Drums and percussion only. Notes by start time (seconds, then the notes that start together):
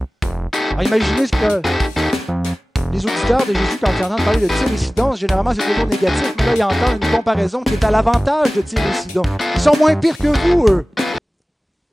0.22 kick, closed hi-hat
0.53 closed hi-hat
0.85 snare, closed hi-hat
1.17 closed hi-hat
1.33 kick, snare
1.49 closed hi-hat
1.65 snare
1.80 kick, open hi-hat
1.97 snare
2.13 snare, closed hi-hat
2.44 snare, closed hi-hat
2.76 kick, closed hi-hat
3.08 closed hi-hat
3.39 snare, closed hi-hat
3.71 snare, closed hi-hat
3.86 kick, snare
4.02 closed hi-hat
4.19 snare
4.34 kick, open hi-hat
4.51 snare
4.66 snare, closed hi-hat
4.97 closed hi-hat
5.29 kick, closed hi-hat
5.60 closed hi-hat
5.92 snare, closed hi-hat
6.24 snare, closed hi-hat
6.39 kick, snare
6.56 closed hi-hat
6.72 snare
6.87 kick, closed hi-hat
7.03 snare
7.66 snare
7.82 kick, closed hi-hat
8.13 kick, closed hi-hat
8.45 snare, closed hi-hat
8.77 kick, snare, closed hi-hat
8.93 snare
9.09 closed hi-hat
9.24 kick, snare
9.41 closed hi-hat
9.56 kick, snare
9.73 snare, closed hi-hat
10.04 open hi-hat
10.36 kick, closed hi-hat
10.67 kick, closed hi-hat
10.99 snare, closed hi-hat